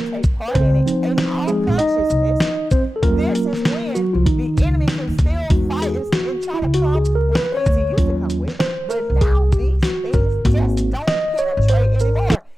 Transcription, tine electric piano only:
0.00 0.21 A#3 medium
0.00 0.20 A#4 medium
0.48 0.54 B4 medium
0.54 0.85 C4 medium
0.54 1.50 C5 loud
0.85 1.75 F3 medium
0.85 1.75 C4 medium
0.85 1.75 D#4 medium
1.47 1.77 G#3 medium
1.47 1.76 G#4 medium
1.78 2.68 D#4 medium
1.78 2.67 D#5 loud
2.71 2.84 C4 medium
2.71 2.83 C5 loud
2.96 3.02 A4 medium
3.03 3.46 F#3 medium
3.03 3.92 A#3 medium
3.03 3.46 C#4 medium
3.03 3.47 F4 medium
3.03 3.98 A#4 loud
3.95 4.13 F#3 medium
3.95 4.14 F#4 medium
4.14 4.26 F3 medium
4.14 4.26 F4 medium
4.26 5.16 D#3 medium
4.26 5.15 D#4 medium
5.49 5.93 G#3 medium
5.49 5.94 D#4 soft
5.49 5.94 F#4 medium
5.82 6.13 G#4 medium
6.13 6.55 F#4 medium
6.54 6.75 E4 medium
6.74 6.95 F#4 medium
6.95 7.16 G#4 medium
7.15 7.36 A#4 medium
7.36 7.53 B4 medium
7.52 7.56 C5 medium
7.57 8.14 C#5 medium
7.97 8.41 F#3 medium
7.97 8.41 C#4 medium
7.97 8.42 F4 medium
8.59 8.88 C5 medium
8.90 9.22 A#4 medium
9.21 9.50 G#4 medium
9.52 9.66 G4 medium
9.84 10.15 F#4 medium
10.14 10.43 A#4 medium
10.45 10.88 A#3 medium
10.45 10.89 C4 medium
10.45 10.89 F#4 medium
11.07 11.39 D#5 loud
11.39 11.70 C#5 medium
11.70 12.01 C5 loud
12.01 12.29 A#4 medium
12.30 12.35 A#3 medium
12.30 12.35 D4 medium
12.30 12.35 E4 medium
12.30 12.35 A4 medium

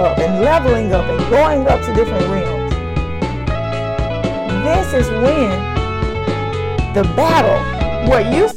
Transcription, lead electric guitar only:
0.00 0.45 E5 loud
0.44 0.69 B4 medium
0.69 0.76 C#5 medium
0.94 1.19 B4 medium
1.19 1.26 G#4 medium
1.44 1.51 G#4 medium
1.70 2.67 A4 medium
3.51 3.97 E5 loud
4.00 4.47 E5 loud
4.50 4.76 B4 medium
4.75 5.01 C#5 medium
5.02 5.25 B4 medium
5.27 5.51 G#4 medium
5.52 5.76 G#4 medium
5.77 6.75 A4 medium
7.29 7.70 C#5 medium
7.73 7.81 F#5 medium
7.78 8.32 E5 medium
8.32 8.52 F#5 medium

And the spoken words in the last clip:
up and leveling up and going up to different realms, this is when the battle, what used